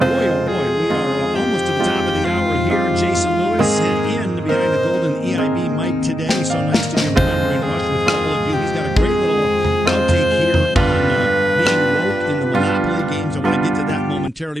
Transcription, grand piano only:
0.00 F2 C3 G#3 C4 D#4 F4
0.90 G#3 C4 D#4 F4
1.79 G#3 C4 D#4 F4
2.70 G#3 C4 D#4 G4
3.59 G#2 D#3 A#3 C4 D#4 G#4
4.48 A#3 C4 D#4 A#4
5.38 A#3 C4 D#4 G#4
6.29 G#4 C5 G5
6.50 D5 F5
6.72 F5
6.94 C5 D#5
7.16 F2 C3 G#3 C4 D#4 F4
8.06 G#3 C4 D#4 F4
8.96 G#3 C4 D#4 G#4
9.85 G#3 C4 D#4 F4
10.76 G2 D3 G3 B3 D4 F4
11.65 G3 B3 D4 F4
12.54 G3 B3 D4 F4
13.44 G3 B3 D4 F4

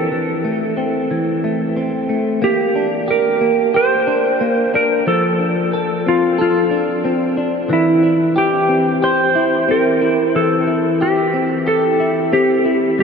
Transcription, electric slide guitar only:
Already playing: A4
2.44 G4
3.11 A#4
3.76 C5
4.75 A#4
5.08 A4
6.08 F4
6.41 F4
7.73 E4
8.38 G4
9.04 C5
9.71 A#4
10.36 A4
11.02 G4
11.68 A4
12.33 G4

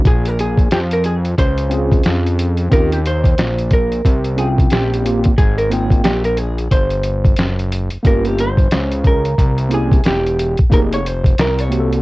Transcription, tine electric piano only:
1.70 C4 C#4 F4 G#4
2.70 C4 C#4 F4 G4
4.37 C4 C#4 F4 G5
5.03 A#3 C4 F4 G4
5.70 A#3 C4 F4 G5
8.03 A#3 C#4 F4 G4
9.69 A#3 C#4 E4 G4
10.70 A#3 D#4 G4 G#4
11.69 A#3 C4 F#4 G4
11.80 A4

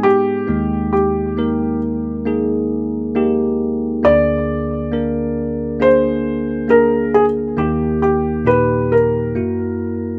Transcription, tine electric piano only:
Already playing: G#2 G#3 B3 D#4 G#4
0.47 D#2 D#3 G#3 A#3 D#4
1.37 A#3 D#4 A#4
2.25 A#3 D#4 G#4
3.15 A#3 D#4 G4
4.03 D2 D3 A#3 D4 G#4
4.92 A#3 D4 A#4
5.80 A#3 D4 G#4
6.68 A#3 D4 G#4
7.57 D#2 D#3 A#3 D#4 G4
8.45 A#2 D#4 G4
9.35 F#2 A#3 E4 F#4

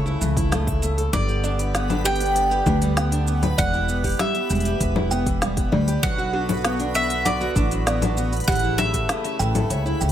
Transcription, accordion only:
Already playing: C#3 A3 E4
1.13 D3 B3 G4
3.58 E3
6.03 D3 F#4
8.48 C#3 A3 E4

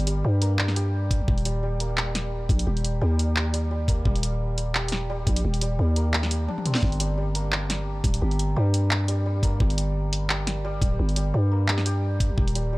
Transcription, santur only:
Already playing: A#3 G4
0.07 G3
0.24 G3
0.42 A#3
0.59 G3
0.76 G4
1.46 G3
1.63 G3
1.80 A#3
1.97 G3
2.67 G4
3.01 G3
3.53 G3
3.71 G3
3.88 A#3
4.06 G3
4.75 G4
5.10 G3
5.62 G3
5.79 G3
5.97 A#3
6.14 G3
6.48 D4
6.66 C4
7.00 G3
7.18 G3
7.35 A#3
7.52 G3
8.21 G4
8.56 G3
9.08 G3
9.26 G3
9.43 A#3
9.60 G3
10.30 G4
10.65 G3
11.17 G3
11.34 G3
11.51 A#3
11.69 G3
11.86 G4
12.55 G3
12.73 G3

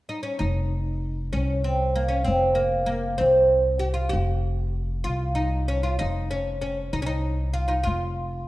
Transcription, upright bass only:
0.40 F1
1.33 C2
2.28 F1
3.21 C2
4.13 F1
5.07 C2
6.01 F1
6.93 C2
7.87 F1

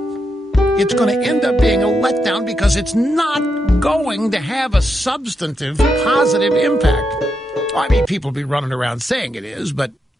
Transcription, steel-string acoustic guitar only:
Already playing: G#3 D4 G4
0.53 E2
0.57 G4
0.91 B3
1.25 B3
1.59 G#3 E4
2.64 E2
3.35 D4
3.69 G#3
4.74 B2
5.79 B3 D#4 B4
6.15 D#4 B4
6.51 D#4 B4
6.86 B2 A4 C#5
7.21 A4 C#5
7.56 A4 C#5
7.91 D#3 B4

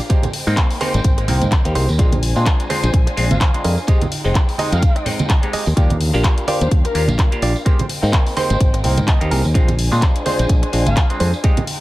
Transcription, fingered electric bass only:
0.47 G#2
0.94 G#1
1.28 C2
1.42 G#2
1.65 D#2
1.76 C2
1.89 D#2
1.99 A#1
2.36 A#2
2.83 A#1
2.94 A#1
3.17 A#1
3.31 G#1
3.65 F2
4.25 F1
4.72 F2
5.54 muted fingered electric bass stroke
5.67 D#2
5.77 D#2
6.14 A#1
6.61 D#2
6.71 D#2
6.95 D#2
7.08 A#1
7.42 A#1
8.03 G#2
8.50 G#1
8.61 G#1
8.84 C2
8.98 G#2
9.21 D#2
9.31 C2
9.45 D#2
9.55 A#1
9.92 A#2
10.39 A#1
10.49 A#1
10.73 A#1
10.87 G#1
11.20 F2

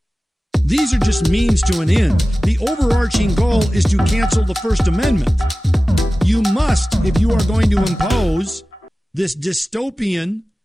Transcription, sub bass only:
0.92 E1
1.25 E1
1.39 D1
1.63 E2
1.86 E2
2.10 E2
2.20 E1
2.81 E1
3.14 E1
3.28 D1
3.52 E2
3.75 E2
3.99 E2
4.09 E1
4.70 E1
5.03 E1
5.17 D1
5.41 E2
5.64 E2
5.88 E2
5.98 E1
6.59 E1
6.92 E1
7.06 D1
7.30 E2
7.53 E2
7.63 D1
8.10 E1

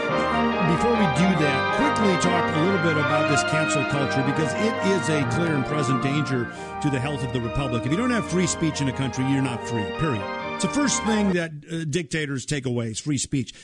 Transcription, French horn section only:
0.09 C4
0.31 A#3
0.52 G#3
0.63 A#3
0.73 G#3
0.95 G3
1.18 F3
1.40 G3
1.70 G#3
1.82 A#3
2.04 C4
2.23 A#3
2.55 D4
2.64 C4
2.96 D4
3.06 D#4
3.28 F4
3.50 D#4
3.81 F4
3.91 G3
4.24 G#3
4.36 A#3
4.58 C4
4.79 A#3
5.11 G#3
5.22 G3
5.67 F3
6.56 G3
6.99 A#3
7.43 D#4
7.86 D4
8.28 C4
8.72 A#3
8.93 G#3
9.15 G3
9.36 G#3
9.58 A#3
9.99 D#4
10.21 C4
10.42 D4
10.85 C4
11.07 G#3
11.27 A#3

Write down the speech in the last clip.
uh, before we do that, quickly talk a little bit about this cancel culture because it is a clear and present danger to the health of the Republic. If you don't have free speech in a country, you're not free, period. It's the first thing that uh, dictators take away is free speech.